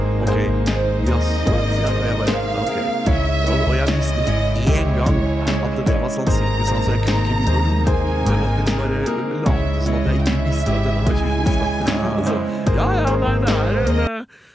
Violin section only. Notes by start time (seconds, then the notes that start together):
0.68 C5
1.09 D#5
2.29 F5
3.09 E5
3.89 D#5
4.69 C#5
6.28 A#5
7.08 A#5
7.89 G#5
9.48 E5
9.89 D#5
10.21 G5
10.29 E5
11.09 G#5
13.49 C5
13.89 D#5